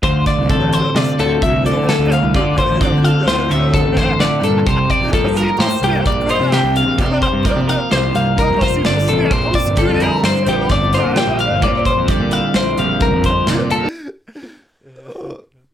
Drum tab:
HH |xxxxxxxxxx|xxxxxxxxxx|xxxxxxxxxx|xxxxxxxxxx|
SD |-o--o---o-|----o--oo-|----o---o-|----o--oo-|
BD |ooo---o---|ooo---oo--|ooo---o---|ooo---oo--|

HH |xxxxxxxxxx|xxxxxxxxxx|
SD |----o-ooo-|----o---o-|
BD |ooo---o---|ooo---oo--|